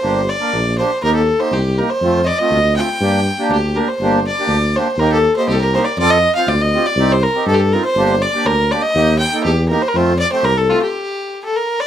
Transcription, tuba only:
\new Staff \with { instrumentName = "Tuba" } { \clef bass \time 2/4 \key g \minor \tempo 4 = 121 g,,4 bes,,4 | ees,4 c,4 | f,4 d,4 | g,4 d,4 |
g,,4 d,4 | ees,4 c,4 | f,4 d,4 | c,4 g,4 |
g,,4 d,4 | ees,4 e,4 | f,4 c,4 | r2 | }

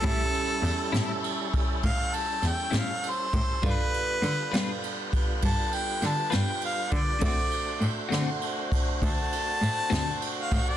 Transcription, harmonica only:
\new Staff \with { instrumentName = "Harmonica" } { \time 12/8 \key a \dorian \tempo 4. = 67 a'2~ a'8 r8 f''8 a''8 g''8 f''8 c''4 | b'2 r4 a''8 g''8 a''8 g''8 f''8 d''8 | d''4 r2 a''2~ a''16 f''8 d''16 | }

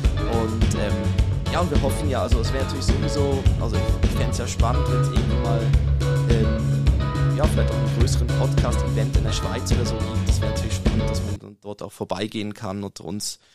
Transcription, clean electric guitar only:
\new Staff \with { instrumentName = "Clean electric guitar" } { \time 4/4 \key fis \dorian \tempo 4 = 106 r16 <e' a' dis''>16 <e' a' dis''>16 r8 <e' a' cis''>16 <e' a' cis''>16 r8. <e' a' cis''>8 r16 <e' a' cis''>8 r16 | r16 <e' a' dis''>16 <e' a' dis''>16 r8 <e' a' cis''>16 <e' a' cis''>16 r8. <e' a' cis''>8 r16 <e' a' cis''>8 r16 | r16 <e' b' dis''>16 <e' b' dis''>16 r8 <e' b' cis''>16 <e' b' cis''>16 r8. <e' b' cis''>8 r16 <e' b' cis''>8 r16 | r16 <e' b' dis''>16 <e' b' dis''>16 r8 <e' b' cis''>16 <e' b' cis''>16 r8. <e' b' cis''>8 r16 <e' b' cis''>8 r16 |
r16 <e' a' dis''>16 <e' a' dis''>16 r8 <e' a' cis''>16 <e' a' cis''>16 r8 <e' a' cis''>8 r8 <e' a' cis''>8 r16 | }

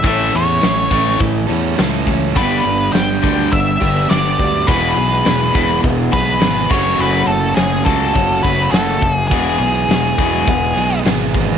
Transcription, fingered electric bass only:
\new Staff \with { instrumentName = "Fingered electric bass" } { \clef bass \time 4/4 \key e \mixolydian \tempo 4 = 103 a,,8 e,8 a,,8 a,,8 a,,8 e,8 cis,4 | g,,8 g,,8 g,,8 d,8 g,,8 g,,8 g,,8 d,8 | e,,8 b,,8 e,,8 e,,8 e,,8 b,,8 gis,,8 fis,,8 | fis,,8 fis,,8 fis,,8 cis,8 fis,,8 fis,,8 fis,,8 fis,,8 |
e,,8 b,,8 e,,8 e,,8 e,,8 b,,8 gis,,4 | }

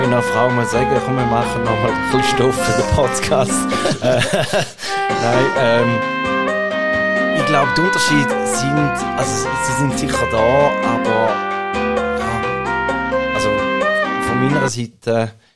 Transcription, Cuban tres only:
\new Staff \with { instrumentName = "Cuban tres" } { \time 4/4 \key c \minor \tempo 4 = 131 b4 d'8 b4 f'8 b8 ees'8~ | ees'8 g'4 c''4 g'4 d'8 | <d' f' g'>8 r2 r8 <d' f' g'>8 <d' f' g'>8 | r8 c''4 g'4 ees'4 f'8 |
b8 d'4 b4 f'8 b'8 g'8~ | g'8 c''4 g'4 ees'4 f'8 | b8 d'4 b4 f'8 b'8 g'8~ | g'8 c''4 g'4 ees'4 f'8 | }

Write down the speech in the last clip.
meiner Frau mal sagen, komm, wir machen noch mal ein bisschen Stoff für den Podcast. Äh, nein, ähm, ich glaube, die Unterschiede sind, also, sie sind sicher da, aber, ja, also, von meiner Seite